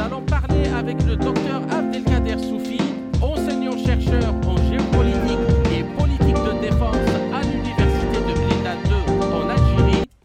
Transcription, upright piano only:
0.00 0.21 D#3 medium
0.00 0.21 G3 medium
0.00 0.21 C4 medium
0.00 0.21 D4 medium
0.00 0.21 G4 loud
0.49 1.14 D#3 loud
0.49 1.14 G3 medium
0.49 1.14 C4 medium
0.49 1.14 D4 medium
0.49 1.14 G4 medium
1.19 1.70 D#3 medium
1.19 1.70 G3 medium
1.19 1.70 C4 medium
1.19 1.71 D4 medium
1.19 1.71 G4 loud
1.70 1.94 A3 medium
1.70 1.94 C4 medium
1.70 1.95 F4 loud
2.06 3.06 A3 medium
2.06 3.07 C4 medium
2.06 3.07 F4 loud
3.36 4.00 A3 medium
3.36 4.00 C4 medium
3.36 4.01 F4 loud
4.07 4.20 A3 medium
4.07 4.20 C4 medium
4.07 4.21 F4 loud
4.21 4.54 A3 medium
4.21 4.55 C4 medium
4.21 4.55 F4 medium
4.56 4.90 A3 medium
4.56 4.90 C4 medium
4.56 4.90 F4 medium
4.92 5.93 F3 medium
4.92 5.93 G3 medium
4.92 5.93 A#3 medium
4.92 5.93 D4 loud
4.92 5.93 G4 loud
6.20 6.85 F3 medium
6.20 6.85 G3 medium
6.20 6.85 A#3 medium
6.20 6.85 D4 medium
6.20 6.85 G4 loud
6.92 7.57 F3 medium
6.92 7.57 G3 medium
6.92 7.57 A#3 medium
6.92 7.57 D4 medium
6.92 7.58 G4 loud
7.78 8.78 F3 loud
7.78 8.78 G3 medium
7.78 8.79 A#3 medium
7.78 8.79 D4 medium
7.78 8.79 G4 loud
9.07 9.71 F3 medium
9.07 9.72 G3 medium
9.07 9.72 A#3 medium
9.07 9.72 D4 medium
9.07 9.72 G4 loud
9.78 9.90 F3 medium
9.78 9.90 G3 medium
9.78 9.91 A#3 medium
9.78 9.91 D4 medium
9.78 9.91 G4 loud
9.91 10.04 F3 medium
9.91 10.04 G3 medium
9.91 10.04 A#3 medium
9.91 10.04 D4 medium
9.91 10.04 G4 medium

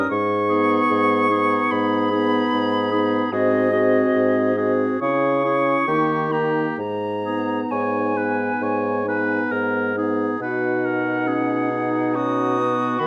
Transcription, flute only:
0.10 1.72 C#6 medium
1.71 3.34 B5 medium
3.32 4.71 D#5 medium
5.00 6.33 C#6 medium
6.32 6.77 A#5 medium
6.78 7.72 A#5 medium
7.71 9.51 G#5 medium
10.40 12.16 F#5 medium
12.14 13.01 D#6 medium
12.99 13.06 B5 medium

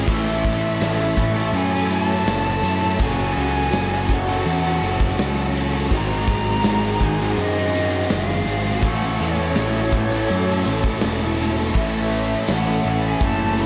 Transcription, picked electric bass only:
0.08 0.41 A1 loud
0.44 0.78 A1 medium
0.80 1.14 A1 medium
1.17 1.51 A1 medium
1.53 2.22 F#2 loud
2.26 2.60 F#1 medium
2.63 2.97 F#2 medium
2.99 3.33 F#1 loud
3.37 3.70 C#2 medium
3.73 4.42 F#1 medium
4.46 4.79 E2 medium
4.82 5.16 F#1 loud
5.19 5.88 C#2 medium
5.91 6.25 G#1 medium
6.28 6.61 G#1 medium
6.64 6.98 G#1 medium
7.00 7.34 G#1 medium
7.38 8.07 F#2 medium
8.11 8.44 F#1 medium
8.47 8.81 G#1 medium
8.83 9.17 A1 medium
9.20 9.54 E2 medium
9.57 10.26 A1 medium
10.30 10.64 F#2 medium
10.66 11.00 A1 medium
11.03 11.72 E1 medium
11.75 12.35 A1 medium
12.49 12.79 A1 loud
12.85 13.15 A1 medium
13.21 13.66 F#1 medium

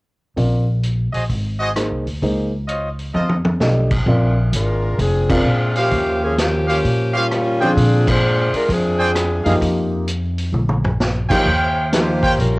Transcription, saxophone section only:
4.55 4.97 G#3 medium
4.55 4.97 D4 medium
4.55 4.97 F4 medium
4.55 4.97 A#4 medium
5.00 5.31 F3 medium
5.00 5.31 C4 medium
5.00 5.30 D4 medium
5.00 5.31 G#4 medium
5.32 5.77 G#3 medium
5.32 5.77 C4 medium
5.32 5.77 D4 medium
5.32 5.77 F4 medium
5.79 6.23 F3 medium
5.79 6.23 A#3 medium
5.79 6.23 C#4 medium
5.79 6.24 G4 medium
6.24 6.38 F3 medium
6.24 6.38 A#3 medium
6.24 6.38 C#4 medium
6.24 6.38 G#4 medium
6.39 6.69 F3 medium
6.39 6.69 A#3 medium
6.39 6.68 C#4 medium
6.39 6.68 G4 medium
6.70 7.13 F3 medium
6.70 7.12 A#3 medium
6.70 7.12 C#4 medium
6.70 7.12 G4 medium
7.16 7.62 G3 medium
7.16 7.62 A#3 medium
7.16 7.62 C#4 medium
7.16 7.62 F4 medium
7.64 8.09 F3 medium
7.64 8.09 C4 medium
7.64 8.08 D4 medium
7.64 8.09 G#4 medium
8.09 8.54 G#3 medium
8.09 8.55 D4 loud
8.09 8.54 F4 medium
8.09 8.54 C5 loud
8.56 8.69 G#3 medium
8.56 8.69 D4 medium
8.56 8.69 F4 medium
8.56 8.69 A#4 medium
8.73 9.63 F3 medium
8.73 9.64 C4 medium
8.73 9.63 D4 medium
8.73 9.63 G#4 loud
11.94 12.36 A#3 medium
11.94 12.37 F4 medium
11.94 12.36 G4 medium
11.94 12.36 C5 medium
12.39 12.59 G3 medium
12.39 12.59 C#4 medium
12.39 12.59 F4 medium
12.39 12.59 A#4 medium

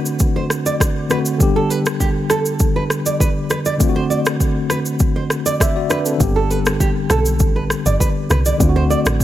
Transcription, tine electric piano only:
0.00 1.05 D3 medium
0.00 1.06 A3 medium
0.00 1.07 C4 medium
0.00 1.07 F#4 medium
1.09 1.36 D3 medium
1.09 1.40 A3 soft
1.09 1.40 C4 soft
1.09 1.41 F#4 medium
1.38 3.75 D3 medium
1.38 3.76 G3 medium
1.38 3.77 B3 medium
1.43 3.77 G4 medium
3.78 6.15 D3 medium
3.78 6.16 A3 medium
3.78 5.57 C4 medium
3.83 3.88 F4 medium
3.89 5.61 F#4 medium
5.60 5.75 E5 medium
5.76 5.90 F#4 medium
5.76 5.89 D5 medium
5.90 6.05 D4 medium
5.90 6.05 B4 medium
6.06 6.35 C4 medium
6.06 6.34 A4 medium
6.18 8.55 D3 medium
6.18 8.56 G3 medium
6.18 8.57 B3 medium
6.23 8.57 G4 medium
8.58 9.23 D3 medium
8.58 9.23 A3 medium
8.58 9.23 C4 medium
8.63 8.68 F4 medium
8.69 9.23 F#4 medium

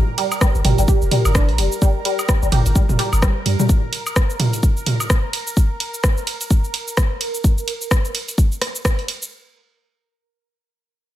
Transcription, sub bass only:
0.55 0.62 G1 loud
0.65 0.74 G1 loud
0.78 0.85 G1 loud
1.02 1.09 F1 loud
1.25 1.50 G1 loud
1.49 1.60 A#1 medium
1.58 1.68 F1 medium
2.42 2.49 G1 loud
2.52 2.62 G1 loud
2.66 2.73 G1 loud
2.89 2.96 F1 loud
3.13 3.28 G1 loud
3.46 3.56 G2 medium

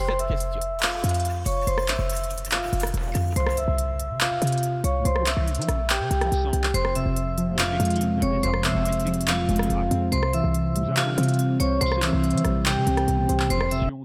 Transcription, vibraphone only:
0.00 0.16 C5 loud
0.00 0.16 C6 medium
0.19 0.79 E5 medium
0.19 0.79 E6 medium
0.83 1.43 F4 medium
0.83 1.42 F5 medium
1.46 1.64 C#5 medium
1.46 1.64 C#6 medium
1.67 1.85 C5 loud
1.67 1.85 C6 medium
1.88 2.48 E5 medium
1.88 2.48 E6 medium
2.52 3.33 F4 medium
2.52 3.32 F5 medium
3.36 3.54 C5 loud
3.36 3.54 C6 medium
3.57 4.17 E5 medium
3.57 4.17 E6 medium
4.21 4.81 F4 medium
4.21 4.80 F5 medium
4.84 5.02 C#5 medium
4.84 5.02 C#6 medium
5.05 5.23 C5 loud
5.05 5.23 C6 medium
5.27 5.86 E5 medium
5.27 5.86 E6 medium
5.90 6.71 G4 medium
5.90 6.70 G5 medium
6.74 6.92 C5 loud
6.74 6.93 C6 medium
6.96 7.55 E5 medium
6.96 7.55 E6 medium
7.59 8.19 F4 medium
7.59 8.18 F5 medium
8.22 8.40 C#5 medium
8.22 8.40 C#6 medium
8.43 8.61 C5 loud
8.43 8.62 C6 medium
8.64 9.24 E5 medium
8.64 9.24 E6 medium
9.28 10.09 F4 medium
9.28 10.08 F5 medium
10.12 10.30 C5 loud
10.12 10.30 C6 medium
10.33 10.93 E5 medium
10.33 10.93 E6 medium
10.97 11.57 F4 medium
10.97 11.56 F5 medium
11.60 11.78 C#5 medium
11.60 11.78 C#6 medium
11.81 11.99 C5 loud
11.81 11.99 C6 medium
12.03 12.62 E5 medium
12.03 12.62 E6 medium
12.66 13.47 G4 medium
12.66 13.46 G5 medium
13.50 13.68 C5 loud
13.50 13.69 C6 medium
13.71 13.89 E5 medium
13.71 13.89 E6 medium

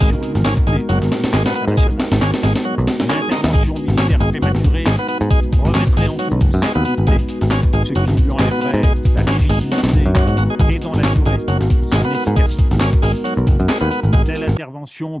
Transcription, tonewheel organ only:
0.00 0.10 G#3 medium
0.44 0.54 C#4 medium
0.67 0.76 G#3 medium
0.89 0.98 F#3 medium
1.33 1.43 G#3 medium
1.46 1.54 B3 medium
1.55 1.65 B3 loud
1.77 1.87 G#3 medium
2.21 2.31 C#4 medium
2.43 2.53 G#3 medium
2.65 2.75 F#3 medium
3.09 3.21 C#4 medium
3.22 3.29 G#4 medium
3.31 3.41 D#4 medium
3.53 3.63 G#3 medium
3.98 4.07 C#4 medium
4.20 4.30 G#3 medium
4.42 4.52 F#3 medium
4.87 4.96 G#3 medium
4.99 5.07 B3 medium
5.08 5.18 B3 loud
5.31 5.40 G#3 medium
5.75 5.84 C#4 medium
5.97 6.06 G#3 medium
6.19 6.28 F#3 medium
6.63 6.72 G#3 medium
6.75 6.84 B3 medium
6.85 6.94 B3 loud
7.07 7.16 G#3 medium
7.51 7.61 C#4 medium
7.73 7.83 G#3 medium
7.96 8.05 F#3 medium
8.40 8.49 G#3 medium
8.51 8.60 B3 medium
8.62 8.71 B3 loud
8.83 8.93 G#3 medium
9.28 9.37 C#4 medium
9.49 9.59 G#3 medium
9.72 9.81 F#3 medium
10.16 10.27 F#3 medium
10.28 10.37 F#3 medium
10.38 10.43 F#4 medium
10.50 10.55 G#3 medium
10.60 10.69 G#3 medium
11.04 11.13 C#4 medium
11.26 11.35 G#3 medium
11.48 11.57 F#3 medium
11.92 12.02 G#3 medium
12.05 12.13 B3 medium
12.15 12.24 B3 loud
12.36 12.46 G#3 medium
12.80 12.90 C#4 medium
13.02 13.12 G#3 medium
13.24 13.34 F#3 medium
13.68 13.78 G#3 medium
13.81 13.89 B3 medium
13.90 14.00 B3 loud
14.13 14.22 G#3 medium

